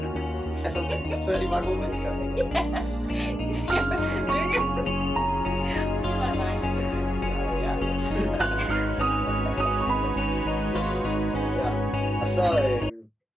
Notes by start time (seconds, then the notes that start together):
Already playing: D#2 D#3 A#3 C#4 F4 F#4
0.15 D#2 C#4
0.46 D#2
0.75 D#2 C#4
1.05 D#2 D#4
1.32 F#1 F#3 C#4 F4 G#4 A#4
1.63 F#1 D#4
1.92 F#1 C#4
2.21 F#1
2.50 A#1 G#3 A#3 D4
2.80 A#1
3.10 A#1 D4
3.39 A#1 D#4
3.68 F#1 F#3 C#4 F4 G#4 C#5 F6
3.98 F#1 D#4
4.27 F#1 C#4 C#6
4.57 F#1 C#6
4.86 F#1 C#4
5.16 F#1 A#5
5.45 F#1 C#4
5.75 F#1 D#4
6.04 F#1 F4
6.33 F#1 D#4
6.63 F#1 C#4
6.93 F#1
7.22 F#1 C#4
7.51 F#1
7.81 F#1 C#4
8.10 F#1 D#4
8.39 G#1 G#3 D#4 F4 F#4 B4 F#6
8.68 G#1 D#4 F6
8.97 G#1 C#4 D#6
9.28 G#1
9.57 G#1 C#4 D#6
9.81 C#6
9.87 G#1 B5
10.16 G#1 C#4
10.45 G#1 D#4
10.75 G#1 F4
11.04 G#1 D#4
11.34 G#1 C#4
11.63 G#1
11.93 G#1 C#4
12.22 G#1
12.52 G#1 C#4
12.81 G#1 D#4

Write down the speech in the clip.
altså, så, så er de bare gode mennesker. Eller? De siger jo tillykke. Og det var dejligt. Nej, Ja. ja. ja, og så, øh,